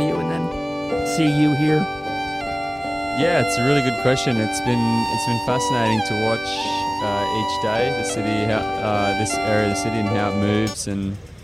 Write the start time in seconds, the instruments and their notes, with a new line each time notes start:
Already playing: steel-string acoustic guitar G2 D3 B3 D4 G4, fiddle D5
0.15 steel-string acoustic guitar G4, fiddle B4
0.52 steel-string acoustic guitar D4, fiddle D5
0.89 steel-string acoustic guitar G2 B3, fiddle F5
1.27 steel-string acoustic guitar D4, fiddle G5
1.68 steel-string acoustic guitar G4
2.03 steel-string acoustic guitar G2, fiddle G5
2.07 steel-string acoustic guitar D4
2.41 fiddle F5
2.46 steel-string acoustic guitar G4
2.79 fiddle F5
2.84 steel-string acoustic guitar D4
3.20 steel-string acoustic guitar G2 B3
3.60 steel-string acoustic guitar D4
3.98 steel-string acoustic guitar G4
4.31 fiddle G5
4.36 steel-string acoustic guitar G2 D4
4.67 fiddle A5
4.71 steel-string acoustic guitar G4, fiddle A#5
5.12 steel-string acoustic guitar D4
5.47 steel-string acoustic guitar G2 B3, fiddle B5
5.86 steel-string acoustic guitar D4, fiddle G5
6.26 steel-string acoustic guitar G4
6.57 fiddle A5
6.61 steel-string acoustic guitar G2, fiddle A#5
6.65 steel-string acoustic guitar D4
7.00 steel-string acoustic guitar G4, fiddle B5
7.42 steel-string acoustic guitar D4
7.75 steel-string acoustic guitar G2 B3, fiddle G5
8.09 fiddle E5
8.15 steel-string acoustic guitar D4, fiddle F5
8.52 fiddle G5
8.56 steel-string acoustic guitar G4
8.92 steel-string acoustic guitar G2 D4, fiddle G5
9.29 steel-string acoustic guitar G4, fiddle F5
9.71 steel-string acoustic guitar D4
10.05 fiddle D5
10.10 steel-string acoustic guitar G2 B3
10.48 steel-string acoustic guitar B3
10.67 steel-string acoustic guitar D4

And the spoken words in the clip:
you and then see you here? Yeah, it's a really good question. It's been it's been fascinating to watch uh, each day the city, how, uh, this area of the city, and how it moves and